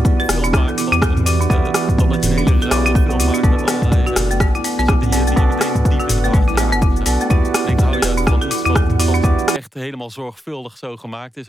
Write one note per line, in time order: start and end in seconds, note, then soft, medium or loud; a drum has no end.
0.00 3.40 E3 medium
0.00 1.23 B3 loud
0.00 9.56 B3 medium
0.00 1.23 E4 medium
0.00 1.23 F#4 medium
0.00 1.23 G4 medium
0.00 1.23 D5 loud
0.00 1.46 F#5 medium
0.05 kick loud
0.05 shaker medium
0.20 0.29 B4 medium
0.20 shaker soft
0.29 0.55 E1 loud
0.29 cross-stick medium
0.29 open hi-hat medium
0.29 shaker loud
0.44 0.49 D4 medium
0.44 shaker soft
0.53 0.65 D2 medium
0.53 0.66 E4 medium
0.53 kick loud
0.53 cross-stick loud
0.53 shaker medium
0.68 0.77 A4 medium
0.68 shaker soft
0.78 0.91 E4 medium
0.78 open hi-hat medium
0.78 shaker loud
0.92 1.47 E2 medium
0.92 0.97 E4 loud
0.92 shaker soft
1.02 1.16 A4 medium
1.02 kick loud
1.02 cross-stick loud
1.02 shaker medium
1.17 mid tom medium
1.17 shaker soft
1.26 1.48 B3 medium
1.26 1.48 E4 medium
1.26 1.34 E4 medium
1.26 1.48 F#4 medium
1.26 1.48 G4 medium
1.26 1.48 D5 medium
1.26 open hi-hat medium
1.26 shaker loud
1.41 1.46 D4 medium
1.41 shaker soft
1.50 1.62 E2 loud
1.50 2.69 B3 loud
1.50 2.69 E4 medium
1.50 1.58 E4 medium
1.50 3.42 E4 medium
1.50 2.69 F#4 medium
1.50 2.69 G4 medium
1.50 2.69 D5 loud
1.50 kick loud
1.50 shaker medium
1.65 shaker soft
1.74 1.87 E4 medium
1.74 cross-stick medium
1.74 open hi-hat medium
1.74 shaker loud
1.89 kick medium
1.89 mid tom medium
1.89 shaker soft
1.98 kick loud
1.98 shaker medium
2.13 2.22 B4 medium
2.13 shaker soft
2.23 2.43 E1 loud
2.23 mid tom medium
2.23 open hi-hat medium
2.23 shaker loud
2.38 2.43 D4 medium
2.38 shaker soft
2.47 2.58 D2 loud
2.47 2.60 E4 medium
2.47 kick loud
2.47 shaker medium
2.62 2.70 A4 medium
2.62 shaker soft
2.71 3.21 B1 medium
2.71 3.06 B3 medium
2.71 3.06 E4 medium
2.71 2.84 E4 medium
2.71 3.06 F#4 medium
2.71 3.06 G4 medium
2.71 3.06 D5 loud
2.71 cross-stick medium
2.71 open hi-hat medium
2.71 shaker medium
2.86 2.91 E4 loud
2.86 shaker soft
2.95 3.09 A4 medium
2.95 kick loud
2.95 shaker medium
3.09 3.41 B3 medium
3.09 3.41 E4 medium
3.09 3.41 F#4 medium
3.09 3.41 G4 medium
3.09 3.41 D5 loud
3.09 shaker soft
3.19 3.31 D2 loud
3.19 3.27 E4 medium
3.19 open hi-hat medium
3.19 shaker loud
3.34 3.39 D4 medium
3.34 shaker soft
3.43 3.55 B1 medium
3.43 5.10 B3 loud
3.43 3.51 B3 medium
3.43 5.10 D4 medium
3.43 5.10 F#4 medium
3.43 5.10 A4 medium
3.43 7.27 B4 medium
3.43 5.10 D5 loud
3.43 9.56 F#5 medium
3.43 kick loud
3.43 shaker medium
3.59 shaker soft
3.68 3.81 B3 medium
3.68 cross-stick medium
3.68 open hi-hat medium
3.68 shaker medium
3.82 kick medium
3.82 mid tom medium
3.82 shaker soft
3.92 kick loud
3.92 shaker medium
4.06 4.16 F#4 medium
4.06 shaker soft
4.16 4.42 F#1 loud
4.16 cross-stick medium
4.16 open hi-hat medium
4.16 shaker medium
4.31 4.36 A3 medium
4.31 shaker soft
4.40 4.52 A1 medium
4.40 4.53 B3 medium
4.40 kick loud
4.40 cross-stick medium
4.40 shaker medium
4.55 4.64 E4 medium
4.55 shaker soft
4.64 4.77 B3 medium
4.64 open hi-hat medium
4.64 shaker medium
4.79 5.34 B1 medium
4.79 4.84 B3 loud
4.79 shaker soft
4.88 5.02 E4 medium
4.88 kick loud
4.88 cross-stick medium
4.88 shaker medium
5.03 mid tom medium
5.03 shaker soft
5.12 5.34 B3 medium
5.12 5.21 B3 medium
5.12 5.34 D4 medium
5.12 5.34 F#4 medium
5.12 5.34 A4 medium
5.12 5.34 D5 medium
5.12 open hi-hat medium
5.12 shaker medium
5.27 5.32 A3 medium
5.27 shaker soft
5.36 5.49 B1 medium
5.36 7.04 B3 loud
5.36 5.45 B3 medium
5.36 7.04 D4 medium
5.36 7.04 F#4 medium
5.36 7.04 A4 medium
5.36 7.04 D5 loud
5.36 kick loud
5.36 shaker medium
5.52 shaker soft
5.61 5.74 B3 medium
5.61 cross-stick medium
5.61 open hi-hat medium
5.61 shaker medium
5.75 kick medium
5.75 mid tom medium
5.75 shaker soft
5.85 kick loud
5.85 shaker soft
6.00 6.09 F#4 medium
6.00 shaker soft
6.09 6.30 F#1 loud
6.09 mid tom medium
6.09 open hi-hat medium
6.09 shaker medium
6.24 6.29 A3 medium
6.24 shaker soft
6.34 6.74 A1 loud
6.34 6.47 B3 medium
6.34 kick loud
6.34 shaker medium
6.48 6.57 E4 medium
6.48 shaker soft
6.57 6.71 B3 medium
6.57 cross-stick medium
6.57 open hi-hat medium
6.57 shaker medium
6.72 7.03 F#1 medium
6.72 6.78 B3 loud
6.72 shaker soft
6.82 6.96 E4 medium
6.82 kick loud
6.82 shaker medium
6.96 shaker soft
7.06 7.18 B1 loud
7.06 7.28 B3 medium
7.06 7.14 B3 medium
7.06 7.28 D4 medium
7.06 7.28 F#4 medium
7.06 7.28 A4 medium
7.06 7.28 D5 medium
7.06 open hi-hat medium
7.06 shaker medium
7.21 7.26 A3 medium
7.21 shaker soft
7.30 7.42 E2 loud
7.30 9.56 E3 medium
7.30 8.97 B3 loud
7.30 8.97 E4 medium
7.30 7.38 E4 medium
7.30 8.97 F#4 medium
7.30 8.97 G4 medium
7.30 8.97 D5 loud
7.30 kick loud
7.30 shaker medium
7.45 shaker soft
7.54 7.68 E4 medium
7.54 cross-stick medium
7.54 open hi-hat loud
7.54 shaker medium
7.69 kick medium
7.69 mid tom medium
7.69 shaker soft
7.78 kick loud
7.78 shaker medium
7.93 8.03 B4 medium
7.93 shaker soft
8.02 8.28 E1 loud
8.02 cross-stick medium
8.02 open hi-hat loud
8.02 shaker medium
8.17 8.23 D4 medium
8.17 shaker soft
8.27 8.39 D2 medium
8.27 8.40 E4 medium
8.27 kick loud
8.27 cross-stick medium
8.27 shaker medium
8.41 8.50 A4 medium
8.41 shaker soft
8.51 8.64 E4 medium
8.51 open hi-hat medium
8.51 shaker medium
8.65 9.21 E2 medium
8.65 8.71 E4 loud
8.65 shaker soft
8.75 8.89 A4 medium
8.75 kick loud
8.75 cross-stick medium
8.75 shaker medium
8.90 mid tom loud
8.90 shaker soft
8.99 9.21 B3 medium
8.99 9.07 E4 medium
8.99 9.22 E4 medium
8.99 9.21 F#4 medium
8.99 9.21 G4 medium
8.99 9.22 D5 medium
8.99 open hi-hat loud
8.99 shaker medium
9.14 9.19 D4 medium
9.14 shaker soft
9.23 9.36 E2 loud
9.23 9.56 B3 loud
9.23 9.56 E4 medium
9.23 9.32 E4 medium
9.23 9.56 F#4 medium
9.23 9.56 G4 medium
9.23 9.56 D5 loud
9.23 kick loud
9.23 shaker medium
9.39 shaker soft
9.48 9.56 E4 medium
9.48 cross-stick loud
9.48 open hi-hat medium
9.48 shaker medium